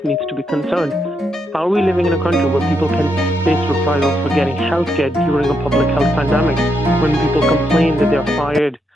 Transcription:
0.06 0.24 D#5 medium
0.20 0.39 F#4 soft
0.48 0.67 C#4 medium
0.48 0.59 B5 soft
0.62 0.73 A#3 soft
0.62 0.81 C#5 soft
0.76 0.95 D#4 soft
0.76 0.87 D#5 soft
0.90 1.02 F3 soft
0.90 1.09 D#5 medium
1.05 1.23 F4 soft
1.19 1.30 G#3 soft
1.19 1.37 C#5 soft
1.33 1.44 D#5 medium
1.47 1.66 G#4 soft
1.75 5.00 F#2 medium
1.75 4.97 D#4 medium
1.75 1.94 F4 medium
1.75 4.97 A#4 medium
1.75 1.94 F#5 medium
2.04 2.22 F#4 soft
2.04 2.22 A#4 medium
2.04 2.15 A#5 medium
2.32 2.51 C#4 medium
2.32 2.43 C#4 medium
2.32 2.51 F5 medium
2.32 2.43 D#6 medium
2.60 2.71 F3 medium
2.60 2.79 D#4 medium
2.60 2.72 D#5 medium
2.60 2.79 F#5 medium
2.89 3.00 A#3 medium
2.89 3.07 F4 medium
2.89 3.07 F5 medium
3.17 3.28 C#4 medium
3.17 3.36 A#4 medium
3.17 3.28 D#5 medium
3.46 3.64 F4 medium
3.46 3.64 F#5 medium
3.74 3.92 F#4 medium
3.74 3.92 A#4 medium
3.74 3.84 A#5 medium
4.02 4.13 C#4 medium
4.02 4.21 C#4 medium
4.02 4.20 F5 medium
4.02 4.13 D#6 medium
4.30 4.41 F3 medium
4.30 4.49 D#4 soft
4.30 4.41 D#5 medium
4.30 4.49 F#5 medium
4.58 4.69 A#3 medium
4.58 4.77 F4 medium
4.58 4.77 F5 medium
4.86 4.97 C#4 medium
4.86 5.05 A#4 medium
4.86 4.98 D#5 medium
5.15 8.40 B1 medium
5.15 5.26 F3 medium
5.15 8.37 D#4 medium
5.15 5.34 F4 medium
5.15 8.37 G#4 medium
5.15 5.33 F5 medium
5.43 5.62 F#4 medium
5.43 5.62 G#4 medium
5.43 5.54 G#5 medium
5.71 5.82 B3 medium
5.71 5.90 C#4 medium
5.71 5.90 D#5 medium
5.71 5.82 C#6 medium
6.00 6.11 F3 medium
6.00 6.19 D#4 medium
6.00 6.11 D#5 medium
6.00 6.19 F5 medium
6.28 6.39 G#3 medium
6.28 6.47 F4 medium
6.28 6.47 D#5 medium
6.57 6.67 B3 medium
6.57 6.75 G#4 medium
6.57 6.67 D#5 medium
6.85 6.96 F3 medium
6.85 7.04 F4 medium
6.85 7.04 F5 medium
7.13 7.32 F#4 medium
7.13 7.32 G#4 medium
7.13 7.24 G#5 medium
7.41 7.52 B3 medium
7.41 7.60 C#4 medium
7.41 7.60 D#5 medium
7.41 7.52 C#6 medium
7.70 7.81 F3 medium
7.70 7.89 D#4 medium
7.70 7.81 D#5 medium
7.70 7.88 F5 medium
7.98 8.09 G#3 medium
7.98 8.17 F4 medium
7.98 8.17 D#5 medium
8.27 8.37 B3 medium
8.27 8.45 G#4 medium
8.27 8.37 D#5 medium
8.55 8.58 F3 loud
8.55 8.58 F4 medium
8.55 8.58 B4 medium
8.55 8.58 D#5 medium

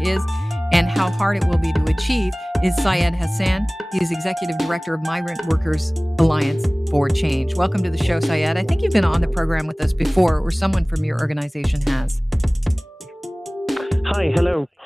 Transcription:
0.00 0.41 D2 loud
0.00 0.35 F5 medium
0.00 0.73 G5 medium
0.00 0.27 A5 medium
0.05 1.27 D6 medium
0.05 closed hi-hat medium
0.16 cross-stick medium
0.28 0.96 A5 medium
0.28 open hi-hat medium
0.39 0.58 A2 loud
0.50 2.17 F5 medium
0.50 closed hi-hat medium
0.56 0.72 D2 loud
0.73 1.39 A2 loud
0.73 1.41 G5 medium
0.73 kick loud
0.73 closed hi-hat medium
0.96 1.64 A5 medium
0.96 snare loud
0.96 closed hi-hat medium
1.02 closed hi-hat medium
1.07 cross-stick medium
1.07 closed hi-hat medium
1.13 closed hi-hat soft
1.19 closed hi-hat medium
1.41 1.52 D2 loud
1.41 2.09 G5 medium
1.41 kick loud
1.41 closed hi-hat medium
1.53 1.75 D2 loud
1.53 kick loud
1.64 1.86 A5 medium
1.64 closed hi-hat medium
1.75 1.86 D2 loud
1.75 kick medium
1.75 cross-stick loud
1.87 2.31 A1 loud
1.87 2.78 A5 medium
1.87 kick loud
1.87 closed hi-hat medium
1.98 cross-stick medium
2.10 2.55 G5 medium
2.10 open hi-hat medium
2.32 3.99 F5 medium
2.32 closed hi-hat medium
2.55 2.91 A1 loud
2.55 3.23 G5 medium
2.55 kick loud
2.55 cross-stick medium
2.55 closed hi-hat medium
2.78 3.46 A5 medium
2.78 snare loud
2.78 closed hi-hat medium
2.89 3.00 E3 loud
3.00 3.25 A1 loud
3.00 kick medium
3.00 closed hi-hat medium
3.23 3.45 A2 loud
3.23 3.91 G5 medium
3.23 closed hi-hat medium
3.46 3.69 A1 loud
3.46 3.68 A5 medium
3.46 kick medium
3.46 closed hi-hat loud
3.69 4.59 A5 medium
3.69 closed hi-hat medium
3.80 cross-stick medium
3.91 4.36 G5 medium
3.91 open hi-hat medium
4.14 5.80 F5 medium
4.14 closed hi-hat medium
4.37 5.04 G5 medium
4.37 closed hi-hat medium
4.44 closed hi-hat medium
4.52 closed hi-hat soft
4.60 5.28 A5 medium
4.60 snare loud
4.60 closed hi-hat medium
4.71 cross-stick medium
4.83 closed hi-hat medium
5.05 6.60 G5 medium
5.05 closed hi-hat medium
5.28 6.73 A5 medium
5.28 closed hi-hat medium
5.35 cross-stick loud
5.35 closed hi-hat medium
5.43 closed hi-hat medium
5.51 6.16 D2 loud
5.51 7.32 D5 medium
5.51 kick loud
5.51 closed hi-hat medium
5.73 6.41 A4 medium
5.73 closed hi-hat medium
5.96 7.77 F4 medium
5.96 closed hi-hat medium
6.19 6.62 A2 loud
6.19 6.86 G4 medium
6.19 kick loud
6.19 closed hi-hat medium
6.41 7.09 A4 medium
6.41 snare loud
6.41 closed hi-hat medium
6.64 7.00 D2 loud
6.64 kick medium
6.64 closed hi-hat medium
6.87 8.00 G4 medium
6.87 closed hi-hat medium
6.98 7.09 A2 loud
7.10 7.68 D2 loud
7.10 7.55 A4 medium
7.10 kick medium
7.10 closed hi-hat medium
7.32 9.17 D5 medium
7.32 closed hi-hat medium
7.55 8.23 A4 medium
7.55 closed hi-hat medium
7.66 7.85 A2 loud
7.78 10.30 F4 medium
7.78 closed hi-hat medium
7.83 8.00 D2 loud
8.00 8.66 A2 loud
8.00 8.68 G4 medium
8.00 kick loud
8.00 open hi-hat medium
8.23 8.91 A4 medium
8.23 snare loud
8.23 closed hi-hat medium
8.46 closed hi-hat medium
8.68 8.93 D2 loud
8.68 11.04 G4 medium
8.68 kick loud
8.68 closed hi-hat medium
8.91 9.02 F2 loud
8.91 11.11 A4 medium
8.91 closed hi-hat medium
9.03 9.14 D2 loud
9.03 kick loud
9.14 9.58 D#1 loud
9.14 kick loud
9.14 closed hi-hat medium
9.37 closed hi-hat medium
9.60 closed hi-hat medium
9.82 10.18 D#1 loud
9.82 kick loud
9.82 closed hi-hat medium
10.05 snare loud
10.05 closed hi-hat medium
10.16 10.27 A#2 loud
10.28 10.52 D#1 loud
10.28 kick medium
10.28 closed hi-hat medium
10.50 10.72 D#2 loud
10.50 closed hi-hat medium
10.73 10.98 D#1 loud
10.73 kick medium
10.73 closed hi-hat medium
10.96 11.28 A#2 medium
10.96 closed hi-hat medium
11.19 closed hi-hat medium
11.42 closed hi-hat medium
11.64 12.30 D#1 loud
11.64 kick loud
11.64 closed hi-hat medium
11.70 closed hi-hat medium
11.76 closed hi-hat medium
11.81 closed hi-hat medium
11.87 snare loud
11.87 closed hi-hat medium
12.10 closed hi-hat medium
12.32 12.43 D#1 loud
12.32 kick medium
12.32 closed hi-hat medium
12.40 12.66 D#1 loud
12.40 kick loud
12.40 closed hi-hat medium
12.48 closed hi-hat medium
12.55 closed hi-hat medium
12.63 12.77 D2 loud
12.63 kick loud
12.63 closed hi-hat medium
12.70 closed hi-hat medium
12.78 14.54 D5 medium
12.78 closed hi-hat medium
13.00 13.68 A4 medium
13.00 closed hi-hat medium
13.23 14.54 F4 medium
13.23 closed hi-hat medium
13.46 14.14 G4 medium
13.46 closed hi-hat medium
13.69 14.37 A4 medium
13.69 snare loud
13.69 closed hi-hat medium
13.91 14.27 D2 loud
13.91 kick medium
13.91 closed hi-hat medium
14.14 14.54 G4 medium
14.14 closed hi-hat medium
14.26 14.36 A2 loud
14.37 14.54 D2 loud
14.37 14.54 A4 medium
14.37 kick medium
14.37 closed hi-hat medium

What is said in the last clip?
is and how hard it will be to achieve is Syed Hussan. He is Executive Director of Migrant Workers Alliance for change. Welcome to the show, Syed. I think you've been on the program with us before, or someone from your organization has. Hi, hello.